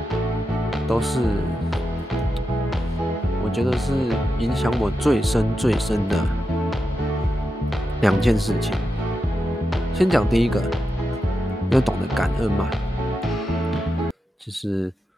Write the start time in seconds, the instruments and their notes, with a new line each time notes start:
0.11 fingered electric bass A1, grand piano A3 D4 F#4 A4, clap
0.48 fingered electric bass A1, grand piano A3 D4 F#4 A4
0.73 fingered electric bass D2, clap
0.98 grand piano A3 D4 F#4 A4
1.23 fingered electric bass E2, grand piano G#3 B3 E4 G#4, kick
1.61 fingered electric bass E2
1.73 grand piano G#3 B3 E4 G#4, kick, clap
2.10 fingered electric bass B1, grand piano G#3 B3 E4 G#4, clap
2.23 kick
2.48 fingered electric bass B1, grand piano G#3 B3 E4 G#4
2.73 fingered electric bass E2, kick, clap
2.98 grand piano G#3 B3 E4 G#4
3.23 fingered electric bass F#2, grand piano A3 C#4 F#4 A4, kick
3.61 fingered electric bass F#2
3.73 grand piano A3 C#4 F#4 A4, kick, clap
4.10 fingered electric bass C#2, grand piano A3 C#4 F#4 A4, clap
4.24 kick
4.48 fingered electric bass C#2, grand piano A3 C#4 F#4 A4
4.73 fingered electric bass C#2, kick, clap
4.98 grand piano A3 C#4 F#4 A4
5.23 fingered electric bass A1, grand piano A3 C#4 E4 A4, kick
5.61 fingered electric bass A1
5.73 grand piano A3 C#4 E4 A4, kick, clap
6.11 fingered electric bass E2, grand piano A3 C#4 E4 A4, clap
6.24 kick
6.48 fingered electric bass E2, grand piano A3 C#4 E4 A4
6.73 fingered electric bass C#2, kick, clap
6.98 fingered electric bass D2, grand piano A3 D4 F#4 A4
7.23 kick
7.61 fingered electric bass D2
7.73 grand piano A3 D4 F#4 B4, kick, clap
8.10 fingered electric bass A1, grand piano A3 D4 F#4 B4, clap
8.23 kick
8.48 fingered electric bass A1, grand piano A3 D4 F#4 G#4
8.73 fingered electric bass A1, kick, clap
8.98 grand piano A3 D4 F#4 A4
9.23 fingered electric bass E2, grand piano G#3 B3 E4 G#4, kick
9.61 fingered electric bass E2
9.73 grand piano G#3 B3 E4 B4, kick, clap
10.10 fingered electric bass B1, grand piano G#3 B3 E4 G#4, clap
10.23 kick
10.48 fingered electric bass B1, grand piano G#3 B3 E4 G#4
10.73 fingered electric bass B1, kick, clap
10.98 grand piano G#3 B3 E4 G#4
11.23 fingered electric bass F#2, grand piano A3 C#4 F#4 A4, kick
11.61 fingered electric bass F#2
11.73 grand piano A3 C#4 F#4 A4, kick, clap
12.10 fingered electric bass C#2, grand piano A3 C#4 F#4 A4, clap
12.23 kick
12.48 fingered electric bass C#2, grand piano A3 C#4 F#4 A4
12.73 fingered electric bass B1, grand piano A5, kick, clap
12.98 grand piano A3 C#4 F#4 A4 F#5
13.22 fingered electric bass A1, grand piano A3 C#4 E4 G#4, snare, crash
13.48 fingered electric bass E2, grand piano A3 C#4 E4 A4
13.73 snare
13.86 fingered electric bass E2
13.98 grand piano A3 C#4 E4 G#4